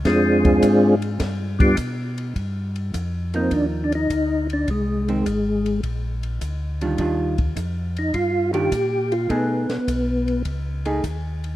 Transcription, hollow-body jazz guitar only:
X:1
M:4/4
L:1/8
Q:"Swing" 1/4=104
K:Eb
V:1 name="Hollow-body jazz guitar"
z8 | z3 [F,B,E]3 z2 | z [E,A,C] z4 z [E,G,DF] | [E,G,DF] z4 [E,G,DF] z2 |
[=A,^D^G] z4 [A,DG] z2 |]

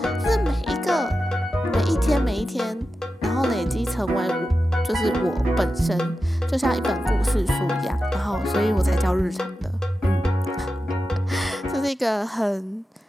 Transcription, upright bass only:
X:1
M:4/4
L:1/16
Q:1/4=141
K:F#
V:1 name="Upright bass" clef=bass
F,,2 A,,,4 F,4 F,,4 F,,2 | F,,2 A,,,4 F,4 F,,4 F,,2 | =E,,2 B,,,4 =E,4 E,,4 E,,2 | =E,,2 B,,,4 =E,4 E,,4 D,,2 |
C,,2 G,,,4 C,4 C,,4 C,,2 | F,,2 C,,4 F,4 F,,4 F,,2 | F,,2 z C,,3 F,,2 F,,3 F,2 F,,3 |]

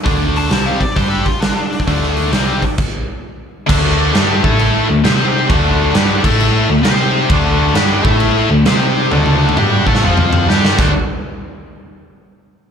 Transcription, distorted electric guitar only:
X:1
M:4/4
L:1/8
Q:"Swing" 1/4=132
K:Dmix
V:1 name="Distorted electric guitar"
[D,A,D]2 [C,G,C] z [G,DG] z3 | [D,A,D]2 [C,G,C] z4 z | [D,A,D]2 [G,DG] [A,EA]2 [D,A,] [CGc]2 | [D,A,D]2 [G,DG] [A,EA]2 [D,A,] [CGc]2 |
[D,A,D]2 [G,DG] [A,EA]2 [D,A,] [CGc]2 | [D,A,D]2 [G,DG] [A,EA] [=F,C=F]2 [G,DG] [D,A,D] | z8 |]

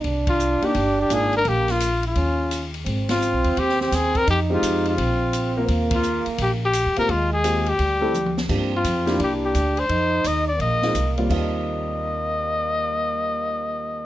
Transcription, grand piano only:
X:1
M:4/4
L:1/8
Q:"Swing" 1/4=171
K:Eb
V:1 name="Grand piano"
z3 [B,DEG] z2 [B,DEF] z | z8 | z8 | z [A,CEG]3 z3 [B,CFB]- |
[B,CFB]2 z4 z [B,CFG] | z2 [B,CFG] z2 [=A,C_F=A] z2 | [B,DFG] z2 [B,D_FG]3 z2 | z4 z [A,CEF] z [E,,G,B,CF] |
[E,,E,G,CF]8- | [E,,E,G,CF]8 |]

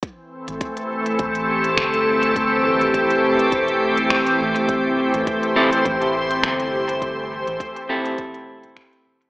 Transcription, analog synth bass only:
X:1
M:4/4
L:1/16
Q:"Swing 16ths" 1/4=103
K:Am
V:1 name="Analog synth bass" clef=bass
z3 A,,, z4 A,,,4 G,,,4- | G,,,3 A,,, z4 E,,,3 E,,, z2 A,,, z | z3 A,,, z4 A,,,4 G,,,4- | G,,,3 A,,, z4 E,,,3 E,,, z2 E,,,2 |]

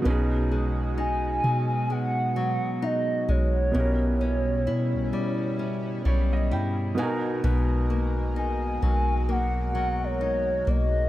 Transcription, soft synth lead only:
X:1
M:4/4
L:1/16
Q:"Swing 16ths" 1/4=65
K:B
V:1 name="Soft synth lead"
z4 g4 f4 d2 c2- | c8- c2 z6 | z4 g4 f3 c3 d2 |]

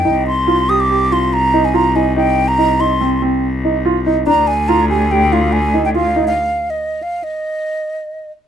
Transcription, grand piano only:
X:1
M:5/4
L:1/8
Q:1/4=142
K:Cm
V:1 name="Grand piano"
E2 F G G F2 E F E | E2 E E C C2 E F E | D2 F G G F2 E F E | z8 z2 |]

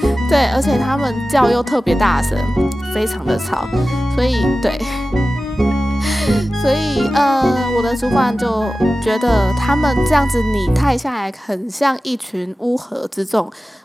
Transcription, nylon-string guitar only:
X:1
M:4/4
L:1/8
Q:1/4=130
K:B
V:1 name="Nylon-string guitar"
[C,G,B,^EG] z2 [C,G,B,EG] z2 [C,G,B,EG] z | [C,F,A,CF] z2 [C,F,A,CF] z2 [C,F,A,CF] z | [B,,D,CF] z2 [B,,D,CF] z2 [B,,D,CF] z | [C,G,B,^EG] z2 [C,G,B,EG] z2 [C,G,B,EG] z |
[C,F,A,CF] z2 [C,F,A,CF] z2 [C,F,A,CF] z | [B,,F,B,DF] z2 [B,,F,B,DF] z2 [B,,F,B,DF] z |]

